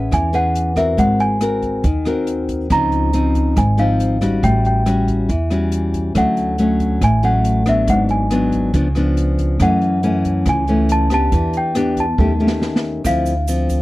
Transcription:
Already playing: nylon-string guitar A3 C#4 G#4 B4, celesta F#5
0.11 upright bass E2, nylon-string guitar E3, celesta G#5, kick, cross-stick, closed hi-hat
0.33 nylon-string guitar C#4 G#4 B4, celesta F#5, closed hi-hat
0.55 closed hi-hat
0.76 nylon-string guitar C4 F#4 A#4, celesta E5, kick, cross-stick, closed hi-hat
0.97 upright bass G#1, nylon-string guitar G#3, celesta F#5, kick, closed hi-hat
1.20 celesta G#5, closed hi-hat
1.41 nylon-string guitar C4 F#4 A#4, cross-stick, closed hi-hat
1.62 kick, closed hi-hat
1.84 upright bass D#2, nylon-string guitar D#3, kick, closed hi-hat
2.05 nylon-string guitar C4 F#4 A#4, cross-stick, closed hi-hat
2.27 closed hi-hat
2.49 kick, closed hi-hat
2.70 upright bass C#2, nylon-string guitar C#3 F3 C4 D#4, celesta A#5, kick, cross-stick, closed hi-hat
2.92 closed hi-hat
3.13 nylon-string guitar F3 C4 D#4, closed hi-hat
3.35 kick, closed hi-hat
3.56 upright bass G#1, nylon-string guitar G#2, celesta G#5, kick, cross-stick, closed hi-hat
3.78 nylon-string guitar F3 C4 D#4, celesta F5, closed hi-hat
4.00 closed hi-hat
4.21 nylon-string guitar G3 C#4 F#4, kick, cross-stick, closed hi-hat
4.43 upright bass A1, nylon-string guitar A2, celesta G5, kick, closed hi-hat
4.65 celesta G5, closed hi-hat
4.86 nylon-string guitar G3 C#4 F#4, cross-stick, closed hi-hat
5.08 kick, closed hi-hat
5.29 upright bass E2, nylon-string guitar E3, kick, closed hi-hat
5.50 nylon-string guitar G3 C#4 F#4, cross-stick, closed hi-hat
5.72 closed hi-hat
5.94 kick, closed hi-hat
6.15 upright bass D2, nylon-string guitar D3 F#3 A3 C#4, celesta F#5, kick, cross-stick, closed hi-hat
6.37 closed hi-hat
6.58 nylon-string guitar F#3 A3 C#4, closed hi-hat
6.80 kick, closed hi-hat
7.01 upright bass A1, nylon-string guitar A2, celesta G#5, kick, cross-stick, closed hi-hat
7.23 nylon-string guitar F#3 A3 C#4, celesta F#5, closed hi-hat
7.44 closed hi-hat
7.66 nylon-string guitar F#3 B3 D4, celesta E5, kick, cross-stick, closed hi-hat
7.87 upright bass G#1, nylon-string guitar G#2, celesta F#5, kick, closed hi-hat
8.09 celesta G#5, closed hi-hat
8.31 nylon-string guitar F#3 B3 D4, cross-stick, closed hi-hat
8.52 kick, closed hi-hat
8.74 upright bass C#2, nylon-string guitar C#3 F3 B3 D4, kick, closed hi-hat
8.95 nylon-string guitar F3 B3 D4, cross-stick, closed hi-hat
9.17 closed hi-hat
9.38 kick, closed hi-hat
9.60 upright bass F#2, nylon-string guitar F#2 E3 A3 C#4, celesta F#5, kick, cross-stick, closed hi-hat
9.81 closed hi-hat
10.03 nylon-string guitar E3 A3 C#4, closed hi-hat
10.25 kick, closed hi-hat
10.46 upright bass C#2, nylon-string guitar C#3, celesta G#5, kick, cross-stick, closed hi-hat
10.67 nylon-string guitar E3 A3 C#4, closed hi-hat
10.89 celesta A5, closed hi-hat
11.10 nylon-string guitar B3 D4 G4, celesta A5, kick, cross-stick, closed hi-hat
11.32 upright bass E2, nylon-string guitar E3, kick, closed hi-hat
11.53 closed hi-hat
11.57 celesta G5
11.75 nylon-string guitar B3 D4 G4, cross-stick, closed hi-hat
11.97 celesta A5, kick, closed hi-hat
12.18 upright bass D#2, nylon-string guitar D#3 A3 C#4 G4, kick, high tom
12.40 nylon-string guitar A3 C#4 G4
12.47 snare
12.62 snare
12.76 snare
13.04 upright bass D2, nylon-string guitar D3 F3 C4 E4, celesta F5, kick, cross-stick, closed hi-hat, shaker
13.26 closed hi-hat, shaker
13.48 nylon-string guitar F3 C4, closed hi-hat, shaker
13.69 kick, closed hi-hat, shaker

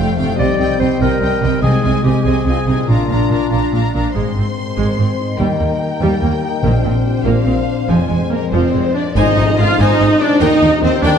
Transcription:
Already playing: harp F3 A3 F4 G4, french horn section G3, violin section F5 G5
0.00 viola section A3
0.16 double bass section F1, cello section F2, french horn section A3, viola section A3, violin section F5 G5
0.22 harp C3
0.26 harp C4
0.31 harp D#4
0.35 double bass section C2, french horn section G3, viola section C4, harp G4, violin section D#5
0.39 cello section C3, clarinet D5, violin section G5
0.59 double bass section C2, cello section C3, viola section C4, violin section D#5 G5
0.79 double bass section C2, cello section C3, viola section C4, clarinet C5, violin section D#5 G5
1.00 double bass section C2, cello section C3, french horn section G3, viola section C4, clarinet A#4, violin section D#5 G5
1.21 double bass section C2, cello section C3, viola section C4, violin section D#5 G5
1.41 double bass section C2, cello section C3, harp C3, viola section C4, violin section D#5 G5
1.49 harp C4
1.53 harp D#4
1.58 harp G#4
1.62 double bass section C2, cello section C3, french horn section G#3, viola section C4, clarinet G#4, violin section D#5 G#5
1.82 double bass section C2, cello section C3, viola section C4, violin section D#5 G#5
2.03 double bass section C2, cello section C3, viola section C4, clarinet G4, violin section D#5 G#5
2.24 double bass section C2, cello section C3, viola section C4, french horn section C4, clarinet G#4, violin section D#5 G#5
2.45 double bass section C2, cello section C3, viola section C4, french horn section F4, violin section D#5 G#5
2.66 double bass section C2, cello section C3, viola section C4, french horn section D#4, violin section D#5 G#5
2.71 harp A#2
2.76 harp D4
2.80 harp F4
2.84 harp A#4, violin section F5
2.88 double bass section A#1, cello section A#2, viola section D4, french horn section D4, clarinet F4, violin section A#5
3.08 double bass section A#1, cello section A#2, viola section D4, violin section F5 A#5
3.29 double bass section A#1, cello section A#2, viola section D4, violin section F5 A#5
3.50 double bass section A#1, cello section A#2, viola section D4, violin section F5 A#5
3.73 double bass section A#1, cello section A#2, viola section D4, violin section F5 A#5
3.94 double bass section A#1, cello section A#2, viola section D4, violin section F5 A#5
4.14 double bass section G#1, cello section G#2, harp G#2, viola section G#3, french horn section G#3 C4, violin section C5 C6
4.35 double bass section G#1, cello section G#2, viola section C4, harp G#4
4.57 harp A#4
4.77 double bass section G#1, cello section G#2, viola section G#3, harp G#4
4.98 double bass section G#1, cello section G#2, viola section C4, harp C5
5.20 harp D#4
5.39 cello section D#2, double bass section D#2, timpani D#3, harp D#3, viola section G3, french horn section A#3 D#4, violin section A#4 G5
5.60 cello section D#2, double bass section D#2, viola section A#3, harp G4
5.81 harp G#4
6.01 cello section D#2, double bass section D#2, viola section G3, harp G4
6.22 cello section D#2, double bass section D#2, viola section A#3, harp A#4
6.44 harp D#4
6.62 double bass section A#1, timpani A#2, harp A#2, cello section A#2, viola section A#3, french horn section C4 D4, violin section C5
6.84 double bass section A#1, cello section A#2, viola section C4, harp F4
7.05 harp G4
7.24 double bass section A#1, cello section A#2, viola section A#3, harp F4, violin section F5
7.45 double bass section A#1, cello section A#2, viola section C4, harp C5
7.67 harp D4
7.88 double bass section F1, harp F2, cello section F2, viola section F3, french horn section G#3 C4, violin section G#5
8.09 double bass section F1, cello section F2, viola section G#3, harp G#4
8.30 viola section A#3, harp A#4, violin section A#4
8.52 double bass section F1, cello section F2, viola section F3 C4, harp G#4, violin section C5
8.73 double bass section F1, cello section F2, viola section G#3, harp C5
8.94 harp C4, viola section D4, violin section D5
9.16 double bass section G#1, cello section G#2, harp G#2, viola section D#4, violin section C5 D#5 G#5, tam-tam
9.27 harp D#3
9.37 double bass section G#1, cello section G#2, harp G#3, violin section C5 G#5
9.47 harp G#4
9.58 double bass section G#1, cello section G#2, viola section F4, violin section G#4 D#5 F5, harp C5
9.69 harp G#4
9.78 double bass section G#1, cello section G#2, viola section D#4, violin section C5 D#5 G#5, harp G#5
9.91 harp C6
9.99 double bass section G#1, cello section G#2, violin section C5 G#5, harp G#5
10.11 harp G#4
10.21 viola section D4, harp C5, violin section D5
10.30 harp G#3
10.40 cello section D#2, double bass section D#2, harp D#3, viola section D#4, violin section A#4 D#5 G5
10.52 harp D#4
10.61 cello section D#2, double bass section D#2, harp A#3, violin section A#4 G5
10.73 harp G4
10.82 cello section D#2, double bass section D#2, viola section C4, violin section G4 C5 D#5, harp A#4
10.94 harp G4
11.03 cello section D#2, double bass section D#2, viola section D4, violin section A#4 D5 G5, harp G5
11.14 harp A#5

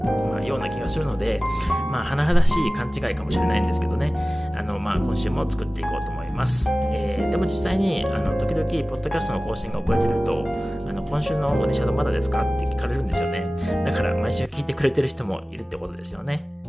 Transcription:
0.01 upright bass G#1, grand piano G3 F#5
0.06 grand piano A#3 C4 D#4 C5 G5
0.61 grand piano G#5
0.85 upright bass A1
1.41 grand piano C6
1.66 upright bass D#2, grand piano C#6
1.71 grand piano G5
2.48 upright bass C#2, grand piano C6
3.29 upright bass D#2, grand piano F#3 A#3 C#4
3.34 grand piano F3 F#5 A#5
4.15 grand piano F#5
4.94 upright bass G#1, grand piano F#3 B3 C4
4.99 grand piano E4
5.83 grand piano G#5
6.35 upright bass B1
6.61 upright bass C#2
6.66 grand piano C5 G5
7.17 grand piano G3 G#3 D#4 F4 F5
7.70 upright bass D#2
7.97 upright bass D2
8.04 grand piano C#5
8.25 upright bass G#1, grand piano C#4 F4
8.30 grand piano C5
9.11 grand piano G#5
9.61 muted upright bass stroke
9.87 upright bass G1, grand piano G3 A#3
9.92 grand piano C#4 F4 A#4 G5
10.45 grand piano F5
11.26 grand piano C#5
11.49 upright bass C2, grand piano G#3 A#3 E4 C5
11.53 grand piano G4
12.34 grand piano G5
13.11 upright bass F2, grand piano G#4 F5
13.62 grand piano G#3 A#3
13.68 grand piano D#4 D#5
13.73 grand piano G5
13.95 grand piano C5

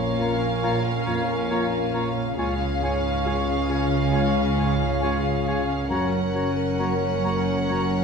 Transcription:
Already playing: grand piano A#1 F2 A#3 F4 C#5, double bass section A#1, cello section A#2, viola section C#4, french horn section C#4 F4, violin section A#4 F5
0.18 grand piano A#3, clarinet F4, oboe C#5, flute A#5
0.63 grand piano A#1, clarinet F4, oboe C#5, flute A#5
1.05 grand piano F2, clarinet F4, oboe C#5, flute A#5
1.50 grand piano A#3 F4 C#5, clarinet F4, oboe C#5, flute A#5
1.93 grand piano A#3, clarinet F4, oboe C#5, flute A#5
2.36 grand piano C#2, double bass section C#2, cello section C#3, viola section C#4, french horn section C#4 F4, clarinet F4, violin section G#4 F5, oboe C#5, flute G#5
2.81 grand piano G#2, clarinet F4, oboe C#5, flute G#5
3.25 grand piano G#3 F4 C#5, clarinet F4, oboe C#5, flute G#5
3.67 grand piano G#3, clarinet F4, oboe C#5, flute G#5
4.11 grand piano C#2, clarinet F4, flute G#5
4.15 oboe C#5
4.56 grand piano G#2, clarinet F4, oboe C#5, flute G#5
5.00 grand piano G#3 F4 C#5, clarinet F4, oboe C#5, flute G#5
5.47 grand piano G#3, clarinet F4, oboe C#5, flute G#5
5.89 double bass section F#1, grand piano F#2, cello section F#2, viola section C#4, french horn section C#4 A#4, clarinet F#4, violin section A#4 F#5, oboe C#5, flute A#5
6.34 grand piano C#3, clarinet F#4, oboe C#5, flute A#5
6.78 grand piano A#3 F#4 C#5, clarinet F#4, oboe C#5, flute A#5
7.24 grand piano A#3, clarinet F#4, oboe C#5, flute A#5
7.69 grand piano F#2, clarinet F#4, oboe C#5, flute A#5

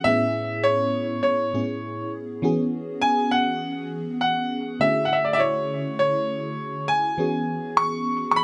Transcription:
0.04 fm electric piano A2 B3 C#4 E4 G#4, grand piano E5
0.64 grand piano C#5
1.23 grand piano C#5
1.54 fm electric piano A2 B3 C#4 E4 G#4
2.42 fm electric piano E3 B3 C#4 F#4 G#4
3.02 grand piano G#5
3.31 grand piano F#5
4.21 grand piano F#5
4.80 fm electric piano D3 A3 C#4 E4 F#4 G#4, grand piano E5
5.05 grand piano F#5
5.13 grand piano E5
5.25 grand piano D5
5.33 grand piano D5 E5
5.39 grand piano C#5
5.99 grand piano C#5
6.88 grand piano G#5
7.18 fm electric piano E3 B3 C#4 F#4 G#4
7.77 grand piano C#6
8.31 grand piano C#6
8.36 grand piano B5

